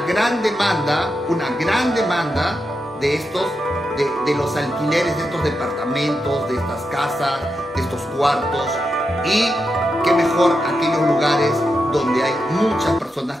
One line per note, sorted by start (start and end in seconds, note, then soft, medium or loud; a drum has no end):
0.00 0.14 D2 medium
0.00 0.60 A2 medium
0.00 1.10 D3 medium
0.00 2.35 E4 medium
0.00 2.65 F#4 medium
0.00 0.26 A4 medium
0.00 0.62 B4 medium
0.00 0.59 D5 medium
0.05 tabla te medium
0.13 2.00 D2 medium
0.13 tabla ke medium
0.21 tabla te medium
0.27 0.44 A4 medium
0.27 tabla tin medium
0.44 0.78 A4 medium
0.44 tabla na soft
0.60 2.48 A2 medium
0.60 1.47 B4 medium
0.60 tabla na medium
0.79 1.32 A4 medium
0.98 tabla tin medium
0.98 tabla ge medium
1.10 1.53 D3 medium
1.16 tabla na medium
1.32 3.36 A4 medium
1.32 tabla te medium
1.41 tabla te medium
1.48 2.35 B4 medium
1.48 tabla ke soft
1.53 2.95 D3 medium
1.58 tabla te medium
1.64 2.17 D5 medium
1.64 tabla tin medium
1.64 tabla ge medium
1.83 1.99 E5 medium
1.87 2.25 F#5 medium
1.87 2.22 A5 medium
1.99 3.89 D2 medium
1.99 2.29 E5 medium
1.99 tabla na medium
2.17 2.30 D5 medium
2.17 4.01 B5 soft
2.22 4.41 F#5 soft
2.22 4.15 A5 soft
2.30 3.58 D5 soft
2.30 4.59 E5 soft
2.34 3.42 B4 medium
2.34 tabla tin medium
2.34 tabla ge medium
2.48 4.33 A2 medium
2.69 tabla na medium
2.86 tabla na medium
2.95 3.42 D3 medium
3.03 tabla tin medium
3.03 tabla ge medium
3.37 3.90 A4 medium
3.37 tabla na medium
3.42 4.80 D3 medium
3.42 3.65 B4 medium
3.53 tabla na medium
3.59 3.75 D5 medium
3.65 3.83 B4 medium
3.70 tabla tin medium
3.70 tabla ge medium
3.75 4.87 D5 medium
3.84 3.99 B4 medium
3.84 tabla na medium
3.89 5.73 D2 medium
3.89 4.08 A4 medium
3.96 5.38 B4 medium
3.96 tabla ke medium
4.05 7.01 A4 medium
4.05 tabla na medium
4.16 7.42 F#4 medium
4.33 6.16 A2 medium
4.33 8.07 D4 medium
4.38 tabla tin medium
4.38 tabla ge medium
4.72 5.02 E5 medium
4.72 tabla te medium
4.80 5.26 D3 medium
4.88 5.21 D5 medium
4.88 tabla na medium
5.03 5.90 E5 loud
5.07 tabla tin medium
5.07 tabla ge medium
5.21 6.08 D5 medium
5.21 tabla ke medium
5.26 6.62 D3 medium
5.38 6.60 B4 medium
5.38 tabla na medium
5.38 tabla ge medium
5.73 7.54 D2 medium
5.91 6.24 E5 medium
5.91 tabla te medium
6.08 6.42 D5 medium
6.08 tabla na medium
6.16 7.75 A2 medium
6.25 7.10 E5 medium
6.25 tabla tin medium
6.25 tabla ge medium
6.41 7.26 D5 medium
6.41 tabla ke medium
6.57 7.74 B4 medium
6.57 tabla na medium
6.57 tabla ge medium
6.62 7.10 D3 medium
7.08 8.21 D3 medium
7.08 7.43 E5 medium
7.08 tabla te medium
7.24 7.58 D5 medium
7.24 tabla na medium
7.41 8.66 E5 medium
7.41 tabla tin medium
7.41 tabla ge medium
7.55 9.10 D2 medium
7.55 8.58 D5 medium
7.59 tabla ke medium
7.75 9.56 A2 medium
7.75 9.66 B4 medium
7.75 tabla tin loud
7.75 tabla ge loud
8.08 tabla te medium
8.17 8.65 D3 medium
8.17 tabla te medium
8.25 tabla ke medium
8.33 tabla te medium
8.42 11.35 A4 loud
8.42 tabla tin medium
8.42 tabla ge medium
8.52 8.77 F#5 loud
8.59 8.92 D5 medium
8.59 tabla na medium
8.65 10.02 D3 medium
8.65 8.84 E5 loud
8.75 9.17 F#5 loud
8.75 tabla na medium
8.84 8.99 E5 loud
8.93 9.34 D5 loud
9.00 9.27 E5 medium
9.09 10.95 D2 medium
9.09 tabla tin medium
9.09 tabla ge medium
9.18 9.49 F#5 medium
9.27 9.41 E5 medium
9.35 9.57 D5 medium
9.41 9.81 E5 medium
9.41 tabla na medium
9.49 11.65 F#5 medium
9.56 11.39 A2 medium
9.56 9.74 D5 medium
9.67 12.07 B4 medium
9.75 12.21 D5 loud
9.75 tabla tin medium
9.75 tabla ge medium
9.82 12.11 E5 loud
9.92 10.06 E4 medium
9.92 tabla na medium
10.01 10.49 D3 medium
10.01 10.33 F#4 medium
10.07 10.25 E4 medium
10.07 tabla te medium
10.15 10.50 D4 medium
10.15 tabla te medium
10.24 10.41 E4 medium
10.24 tabla ke medium
10.33 10.68 F#4 medium
10.33 tabla te medium
10.41 10.60 E4 loud
10.41 tabla tin medium
10.49 11.83 D3 medium
10.49 10.92 D4 medium
10.59 10.84 E4 medium
10.59 tabla na medium
10.69 11.08 F#4 medium
10.75 tabla na medium
10.84 11.01 E4 medium
10.93 12.72 D2 medium
10.93 11.33 D4 medium
11.02 11.25 E4 medium
11.08 11.49 F#4 medium
11.08 tabla tin medium
11.26 11.41 E4 medium
11.33 11.66 D4 medium
11.39 12.99 A2 medium
11.39 11.58 E4 medium
11.39 tabla na medium
11.49 11.74 F#4 medium
11.58 12.55 E4 medium
11.66 12.71 D4 medium
11.73 12.40 F#4 medium
11.73 tabla tin medium
11.73 tabla ge medium
11.83 12.28 D3 medium
11.89 tabla na medium
11.98 tabla ke medium
12.06 12.99 B4 medium
12.06 tabla na medium
12.22 12.99 A4 loud
12.22 tabla na medium
12.28 12.99 D3 medium
12.39 12.99 F#4 loud
12.39 tabla te medium
12.46 tabla te medium
12.54 12.86 E4 medium
12.54 tabla ke medium
12.62 tabla te medium
12.71 12.99 D2 medium
12.71 12.99 D4 medium
12.71 tabla na medium
12.71 tabla ge medium
12.87 12.99 E4 medium
12.87 tabla ge medium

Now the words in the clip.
gran demanda, una gran demanda de estos, de, de los alquileres de estos departamentos, de estas casas, de estos cuartos y qué mejor aquellos lugares donde hay muchas personas